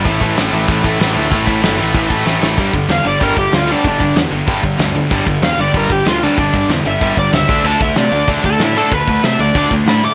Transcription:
<<
  \new Staff \with { instrumentName = "Lead electric guitar" } { \time 4/4 \key d \mixolydian \tempo 4 = 190 r1 | r1 | r4 f''8 d''8 bes'8 g'8 f'8 d'8 | d'4 r2. |
r4 f''8 d''8 bes'8 g'8 f'8 d'8 | d'4 r8 e''4 d''8 e''4 | a''8 e''8 d''4 r8 a'8 e'8 a'8 | b'4 e''8 d''8 d''8 r8 b''8 d'''8 | }
  \new Staff \with { instrumentName = "Distorted electric guitar" } { \clef bass \time 4/4 \key d \mixolydian <a, e a>8 <a, e a>8 <a, e a>8 <a, e a>8 <a, e a>8 <a, e a>8 <a, e a>8 <a, e a>8 | <a, e a>8 <a, e a>8 <a, e a>8 <a, e a>8 <a, e a>8 <a, e a>8 <a, e a>8 <a, e a>8 | <g, d g>4. <g, d g>4. <g, d g>4 | <g, d g>4. <g, d g>4. <g, d g>4 |
<g, d g>4. <g, d g>4. <g, d g>4 | <g, d g>4. <g, d g>4. <g, d g>8 <d a d'>8~ | <d a d'>4 <d a d'>4. <d a d'>4 <d a d'>8~ | <d a d'>4 <d a d'>4. <d a d'>4 r8 | }
  \new Staff \with { instrumentName = "Overdriven electric guitar" } { \clef bass \time 4/4 \key d \mixolydian <a, e a>8 <a, e a>8 <a, e a>8 <a, e a>8 <a, e a>8 <a, e a>8 <a, e a>8 <a, e a>8 | <a, e a>8 <a, e a>8 <a, e a>8 <a, e a>8 <a, e a>8 <a, e a>8 <a, e a>8 <a, e a>8 | <g, d g>8 <g, d>8 <g, d>8 <g, d>8 <g, d g>8 <g, d>8 <g, d>8 <g, d g>8 | <g, d>8 <g, d>8 <g, d>8 <g, d>8 <g, d g>8 <g, d>8 <g, d>8 <g, d>8 |
<g, d g>8 <g, d>8 <g, d>8 <g, d>8 <g, d g>8 <g, d>8 <g, d>8 <g, d g>8 | <g, d>8 <g, d>8 <g, d>8 <g, d>8 <g, d g>8 <g, d>8 <g, d>8 <d a d'>8 | <d a d'>8 <d a>8 <d a>8 <d a>8 <d a d'>8 <d a>8 <d a>8 <d a d'>8 | <d a>8 <d a>8 <d a>8 <d a>8 <d a d'>8 <d a>8 <d a>8 <d a>8 | }
  \new Staff \with { instrumentName = "Overdriven electric guitar" } { \clef bass \time 4/4 \key d \mixolydian <a, e a>8 <a, e a>8 <a, e a>8 <a, e a>8 <a, e a>8 <a, e a>8 <a, e a>8 <a, e a>8 | <a, e a>8 <a, e a>8 <a, e a>8 <a, e a>8 <a, e a>8 <a, e a>8 <a, e a>8 <a, e a>8 | <g, d g>8 <g, d>8 <g, d>8 <g, d>8 <g, d g>8 <g, d>8 <g, d>8 <g, d g>8 | <g, d>8 <g, d>8 <g, d>8 <g, d>8 <g, d g>8 <g, d>8 <g, d>8 <g, d>8 |
<g, d g>8 <g, d>8 <g, d>8 <g, d>8 <g, d g>8 <g, d>8 <g, d>8 <g, d g>8 | <g, d>8 <g, d>8 <g, d>8 <g, d>8 <g, d g>8 <g, d>8 <g, d>8 <d a d'>8 | <d a d'>8 <d a>8 <d a>8 <d a>8 <d a d'>8 <d a>8 <d a>8 <d a d'>8 | <d a>8 <d a>8 <d a>8 <d a>8 <d a d'>8 <d a>8 <d a>8 <d a>8 | }
  \new Staff \with { instrumentName = "Picked electric bass" } { \clef bass \time 4/4 \key d \mixolydian a,,8 a,,8 a,,8 a,,8 a,,8 a,,8 a,,8 d,8 | a,,8 a,,8 g,,8 a,,8 a,,8 a,,8 a,,8 a,,8 | g,,8 g,,8 e,8 g,,8 g,,8 g,,8 d,4 | g,,8 g,,8 e,8 g,,8 g,,8 g,,8 d,4 |
g,,8 g,,8 e,8 g,,8 g,,8 g,,8 d,4 | g,,8 g,,8 e,8 g,,8 g,,8 g,,8 cis,8 d,8 | d,8 d,8 c8 d,8 d,8 d,8 a,4 | d,8 d,8 c8 d,8 d,8 d,8 a,4 | }
  \new DrumStaff \with { instrumentName = "Drums" } \drummode { \time 4/4 <hho bd>8 bd8 <hho sn>4 <hho bd>8 bd8 <hho sn>4 | <hho bd>8 bd8 <hho sn>4 <hho bd>8 bd8 sn8 sn8 | <hho bd>8 <hho bd>8 <hho sn>8 hho8 <hho bd>8 <hho bd>8 <hho sn>8 hho8 | <hho bd>8 <hho bd>8 <hho sn>8 hho8 <hho bd>8 <hho bd>8 <hho sn>8 hho8 |
<hho bd>8 <hho bd>8 <hho sn>8 hho8 <hho bd>8 <hho bd>8 <hho sn>8 hho8 | <hho bd>8 <hho bd>8 <hho sn>8 hho8 <hho bd>8 <hho bd>8 <hho sn>8 <hho bd>8 | cymc8 <hho bd>8 <hho sn>8 hho8 <hho bd>8 <hho bd>8 <hho sn>8 hho8 | <hho bd>8 <hho bd>8 <hho sn>8 hho8 <hho bd>8 <hho bd>8 <hho sn>8 hho8 | }
>>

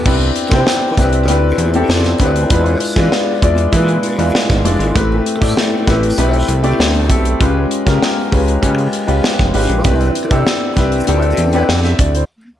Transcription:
<<
  \new Staff \with { instrumentName = "Grand piano" } { \time 4/4 \key c \major \tempo 4 = 98 << { b16 r2. r8. | r1 | r1 | r1 |
r2. <b' g''>16 <g' e''>16 d''16 <e' c''>16 | } \\ { <c' d' e' g' b'>8. <c' d' e' g' c''>8. <c' d' e' g' b'>8 <c' d' e' g' b'>8. <c' d' e' g' a'>8. <c' d' e' g' b'>8 | <gis d' e' f' b'>8. <gis d' e' f' b'>8. <gis d' e' f' d''>8 <gis d' e' f' b'>8. <gis d' e' f' b'>8. <gis d' e' f' d''>8 | <a c' e' g' b'>8. <a c' e' g' d''>8. <a c' e' g' b'>8 <a c' e' g' b'>8. <a c' e' g' d''>8. <a c' e' g' a'>8 | <aes des' f' g' ces''>8. <aes des' f' g' bes'>8. <aes des' f' g' ces''>8 <aes des' f' g' ces''>8. <aes des' f' g' ces''>8. <aes des' f' g' ces''>8 |
<c' d' e' g' b'>8. <c' d' e' g' a'>8. <c' d' e' g' b'>8 <c' d' e' g' a'>8. <c' d' e' g' b'>8. r8 | } >> }
  \new Staff \with { instrumentName = "Analog synth bass" } { \clef bass \time 4/4 \key c \major c,8 r16 c16 r8 c,8 d,8 e,8 f,8 d,8 | e,8 r16 e16 r8 e,8 e8 r16 e,16 r16 gis,,16 f,,16 gis,,16 | a,,8 r16 a,16 r8 a,,8 b,,8 c,8 d,8 b,,8 | des,8 r16 des16 r8 des,8 des8 r16 des,16 r16 f,,16 aes,,16 bes,,16 |
c,8 r16 c16 r8 c,8 d,8 e,8 f,8 d,8 | }
  \new DrumStaff \with { instrumentName = "Drums" } \drummode { \time 4/4 <cymc bd>16 hh16 hh16 <hh bd sn>16 sn8 <hh bd>16 hh16 hh8 hh16 hh16 sn16 <hh sn>16 <hh bd>16 hh16 | <hh bd>16 hh16 hh16 <hh bd sn>16 sn8 <hh bd>16 hh16 <hh bd>16 hh16 hh16 hh16 sn16 <hh bd sn>16 hh16 hh16 | <hh bd>8 hh16 <hh bd>16 sn8 <hh bd sn>16 hh16 hh16 hh16 hh16 hh16 sn16 hh16 <hh bd>16 hh16 | <hh bd>8 hh16 <hh bd sn>16 sn8 <hho bd>16 hh16 <hh bd>16 hh16 hh16 hh16 sn16 <bd sn>16 hho16 hh16 |
<hh bd>16 hh16 hh16 <hh bd>16 sn8 <hh bd sn>16 hh16 hh16 hh16 hh16 hh16 sn16 <hh sn>16 <hh bd>16 hh16 | }
>>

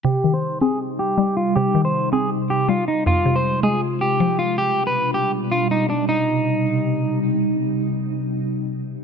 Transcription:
<<
  \new Staff \with { instrumentName = "Clean electric guitar" } { \time 4/4 \key c \minor \tempo 4 = 159 g'8. c''8. aes'8 r8 g'4 f'8 | g'8. c''8. aes'8 r8 g'8 f'8 ees'8 | f'8. c''8. aes'8 r8 g'4 f'8 | g'8. b'8. g'8 r8 f'8 ees'8 d'8 |
ees'2. r4 | r1 | }
  \new Staff \with { instrumentName = "Ambient pad" } { \clef bass \time 4/4 \key c \minor << { <g ees'>1~ | <g ees'>1 | <aes f'>1 | <g d'>1 |
<c g ees'>1~ | <c g ees'>1 | } \\ { c1~ | c1~ | c1 | b,1 |
r1 | r1 | } >> }
  \new Staff \with { instrumentName = "Synth pluck" } { \clef bass \time 4/4 \key c \minor c8 ees4 c'4. g4 | c8 ees4 c'4. g4 | f,8 c4 aes4. f4 | r1 |
r1 | r1 | }
>>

